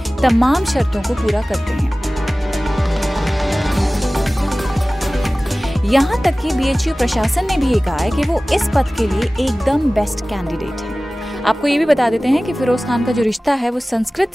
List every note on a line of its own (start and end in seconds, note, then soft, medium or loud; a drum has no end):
0.00 1.77 C#3 medium
0.00 3.73 G#3 medium
0.00 3.73 D#4 medium
0.00 1.77 E4 loud
0.05 0.15 C#2 loud
0.05 0.09 G#4 medium
0.05 open hi-hat loud
0.05 maracas medium
0.18 0.27 C#2 medium
0.18 0.27 C#5 medium
0.18 maracas soft
0.30 0.37 G#4 medium
0.30 kick loud
0.30 clap loud
0.30 low woodblock medium
0.30 maracas medium
0.43 0.52 C#2 medium
0.43 0.49 G#5 medium
0.43 maracas soft
0.55 0.65 C#2 loud
0.55 0.61 G#4 loud
0.55 open hi-hat loud
0.55 maracas medium
0.67 0.77 C#2 medium
0.67 0.74 G#5 medium
0.67 low woodblock medium
0.67 maracas soft
0.80 0.84 D#5 loud
0.80 kick loud
0.80 maracas medium
0.92 1.02 C#2 medium
0.92 0.99 E6 medium
0.92 maracas soft
1.04 1.14 C#2 loud
1.04 1.11 E5 medium
1.04 open hi-hat loud
1.04 low woodblock medium
1.04 maracas loud
1.17 1.26 C#2 loud
1.17 1.23 C#5 medium
1.17 maracas soft
1.29 1.36 G#5 medium
1.29 kick loud
1.29 clap loud
1.29 maracas soft
1.42 1.51 D#2 medium
1.42 1.46 A#5 loud
1.42 low woodblock soft
1.42 maracas soft
1.54 1.64 D#2 loud
1.54 1.64 D#5 loud
1.54 open hi-hat loud
1.54 maracas medium
1.67 1.76 C#2 medium
1.67 1.73 A#5 loud
1.67 maracas soft
1.79 1.89 G#4 medium
1.79 3.75 A#4 medium
1.79 3.75 B4 loud
1.79 kick loud
1.79 maracas medium
1.91 2.01 G#1 medium
1.91 1.98 B4 medium
1.91 low woodblock medium
1.91 maracas soft
2.03 2.13 G#1 loud
2.03 2.08 D#4 medium
2.03 open hi-hat loud
2.03 maracas loud
2.16 2.25 G#1 medium
2.16 2.23 G#4 medium
2.16 maracas soft
2.28 2.35 D#4 medium
2.28 kick loud
2.28 clap loud
2.28 low woodblock medium
2.28 maracas medium
2.41 2.50 G#1 medium
2.41 2.45 F#4 medium
2.41 maracas soft
2.53 2.63 G#1 loud
2.53 2.60 D#4 loud
2.53 open hi-hat loud
2.53 maracas medium
2.66 2.75 G#1 loud
2.66 2.70 G#4 medium
2.66 low woodblock medium
2.66 maracas soft
2.78 2.88 D#5 medium
2.78 kick loud
2.78 maracas soft
2.91 3.00 G#1 medium
2.91 2.97 B4 medium
2.91 maracas soft
3.03 3.12 G#1 loud
3.03 3.07 D#4 medium
3.03 open hi-hat loud
3.03 low woodblock medium
3.03 maracas loud
3.15 3.25 G#1 medium
3.15 3.22 G#4 medium
3.15 maracas soft
3.27 3.34 G#5 medium
3.27 kick loud
3.27 clap loud
3.27 maracas medium
3.39 3.50 G#1 medium
3.39 3.44 F#4 medium
3.39 low woodblock medium
3.39 maracas soft
3.52 3.62 G#2 loud
3.52 3.59 D#4 loud
3.52 open hi-hat medium
3.52 maracas medium
3.65 3.74 G#1 loud
3.65 3.69 G#4 medium
3.65 maracas soft
3.77 5.73 E3 medium
3.77 5.73 B3 medium
3.77 5.73 F#4 medium
3.77 3.81 F#4 loud
3.77 5.73 G#4 loud
3.77 kick loud
3.77 low woodblock medium
3.77 maracas soft
3.90 3.99 G#1 medium
3.90 3.96 G#4 medium
3.90 maracas soft
4.02 4.12 G#1 loud
4.02 4.06 B3 medium
4.02 open hi-hat loud
4.02 maracas medium
4.15 4.24 G#1 medium
4.15 4.24 E4 medium
4.15 low woodblock medium
4.15 maracas soft
4.27 4.33 B3 medium
4.27 kick loud
4.27 clap loud
4.27 maracas soft
4.39 4.49 G#1 medium
4.39 4.46 B4 medium
4.39 maracas soft
4.51 4.61 G#1 loud
4.51 4.58 B3 loud
4.51 open hi-hat medium
4.51 low woodblock medium
4.51 maracas medium
4.64 4.73 G#1 loud
4.64 4.71 B4 medium
4.64 maracas soft
4.76 4.80 F#4 loud
4.76 kick loud
4.76 maracas soft
4.89 4.98 G#1 medium
4.89 4.95 G#5 medium
4.89 low woodblock medium
4.89 maracas soft
5.01 5.11 G#1 loud
5.01 5.11 G#5 medium
5.01 open hi-hat loud
5.01 maracas loud
5.14 5.23 G#1 loud
5.14 5.20 B3 medium
5.14 maracas soft
5.26 kick loud
5.26 clap loud
5.26 low woodblock medium
5.26 maracas soft
5.39 5.48 G#1 medium
5.39 5.48 G#5 loud
5.39 maracas soft
5.51 5.60 G#2 loud
5.51 5.57 B3 loud
5.51 open hi-hat medium
5.51 maracas medium
5.63 5.73 G#1 loud
5.63 5.73 E4 loud
5.63 low woodblock medium
5.63 maracas soft
5.75 7.72 D#3 medium
5.75 7.72 B3 medium
5.75 7.72 C#4 loud
5.75 5.85 B4 medium
5.75 kick loud
5.75 maracas soft
5.88 5.97 B1 medium
5.88 5.94 D#5 medium
5.88 maracas soft
6.00 6.10 B1 loud
6.00 6.04 F#4 medium
6.00 open hi-hat loud
6.00 low woodblock medium
6.00 maracas medium
6.13 6.22 B1 medium
6.13 6.19 B4 medium
6.13 maracas soft
6.25 6.32 F#4 medium
6.25 kick loud
6.25 clap loud
6.25 maracas soft
6.38 6.47 B1 medium
6.38 6.42 A#4 medium
6.38 low woodblock medium
6.38 maracas soft
6.50 6.60 B1 loud
6.50 6.56 F#4 loud
6.50 open hi-hat medium
6.50 maracas medium
6.63 6.72 B1 loud
6.63 6.66 B4 medium
6.63 maracas soft
6.74 6.85 G#5 medium
6.74 kick loud
6.74 low woodblock medium
6.74 maracas medium
6.87 6.97 B1 medium
6.87 6.94 D#5 medium
6.87 maracas soft
6.99 7.09 B1 loud
6.99 7.03 F#4 medium
6.99 open hi-hat loud
6.99 maracas medium
7.12 7.21 B1 loud
7.12 7.18 B4 medium
7.12 low woodblock medium
7.12 maracas soft
7.24 7.31 B5 medium
7.24 kick loud
7.24 clap loud
7.24 maracas soft
7.36 7.46 B1 medium
7.36 7.41 A#4 medium
7.36 maracas soft
7.49 7.59 F#1 loud
7.49 7.56 F#4 loud
7.49 open hi-hat medium
7.49 low woodblock medium
7.49 maracas medium
7.62 7.71 B1 loud
7.62 7.66 B4 medium
7.62 maracas soft
7.74 9.70 C#3 medium
7.74 9.70 G#3 medium
7.74 9.70 D#4 medium
7.74 9.70 E4 loud
7.74 7.78 D#5 loud
7.74 kick loud
7.74 maracas medium
7.86 7.96 C#2 medium
7.86 7.93 E5 medium
7.86 low woodblock medium
7.86 maracas soft
7.99 8.08 C#2 loud
7.99 8.03 G#4 medium
7.99 open hi-hat loud
7.99 maracas medium
8.11 8.21 C#2 medium
8.11 8.21 C#5 medium
8.11 maracas soft
8.23 8.30 G#4 medium
8.23 kick loud
8.23 clap loud
8.23 low woodblock medium
8.23 maracas medium
8.36 8.45 C#2 medium
8.36 8.42 G#5 medium
8.36 maracas soft
8.48 8.58 C#2 loud
8.48 8.55 G#4 loud
8.48 open hi-hat loud
8.48 maracas medium
8.61 8.70 C#2 loud
8.61 8.67 G#5 medium
8.61 low woodblock medium
8.61 maracas soft
8.73 8.77 D#5 loud
8.73 kick loud
8.73 maracas medium
8.86 8.95 C#2 medium
8.86 8.92 E6 medium
8.86 maracas soft
8.98 9.08 C#2 loud
8.98 9.08 E6 medium
8.98 open hi-hat loud
8.98 low woodblock medium
8.98 maracas medium
9.10 9.20 C#2 loud
9.10 9.17 G#4 medium
9.10 maracas soft
9.22 kick loud
9.22 clap loud
9.22 maracas soft
9.35 9.45 D#2 medium
9.35 9.45 E6 loud
9.35 low woodblock medium
9.35 maracas soft
9.47 9.57 D#2 loud
9.47 9.54 G#4 loud
9.47 open hi-hat medium
9.47 maracas loud
9.60 9.69 C#2 loud
9.60 9.70 C#5 loud
9.60 maracas soft
9.72 11.68 G#3 medium
9.72 11.69 D#4 medium
9.72 12.50 G#4 medium
9.72 9.82 G#4 medium
9.72 11.69 A#4 medium
9.72 11.68 B4 medium
9.72 impact medium
9.78 12.48 D#5 medium
9.85 9.91 B4 medium
9.97 10.01 D#4 medium
10.10 10.16 G#4 medium
10.22 10.28 D#4 medium
10.34 10.38 F#4 medium
10.46 10.53 D#4 loud
10.59 10.63 G#4 medium
10.71 10.81 D#5 medium
10.84 10.90 B4 medium
10.96 11.00 D#4 medium
11.09 11.15 G#4 medium
11.21 11.28 G#5 medium
11.34 11.37 F#4 medium
11.46 11.52 D#4 medium
11.58 11.62 G#4 medium
11.70 13.23 G#2 medium
11.70 13.23 E3 medium
11.70 13.23 G#3 medium
11.70 13.23 B3 medium
11.70 11.74 F#4 medium
11.70 13.23 F#4 medium
11.70 13.23 G#4 medium
11.80 13.23 E4 medium
11.80 11.89 G#4 medium
11.95 11.99 B3 medium
12.03 13.23 B4 medium
12.03 13.23 F#5 medium
12.08 12.17 E4 medium
12.13 13.23 G#5 medium
12.20 12.27 B3 medium
12.33 12.39 B4 medium
12.45 12.51 B3 loud
12.57 12.64 B4 medium
12.70 12.74 F#4 medium
12.82 12.89 G#5 medium
12.94 13.04 G#5 medium
13.07 13.13 B3 medium
13.19 13.23 B3 medium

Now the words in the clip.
तमाम शर्तों को पूरा करते हैं। यहाँ तक कि बीएचयू प्रशासन ने भी ये कहा है कि वो इस पद के लिए एकदम बेस्ट कैंडिडेट हैं। आपको ये भी बता देते हैं कि फिरोज खान का जो रिश्ता है वो संस्कृत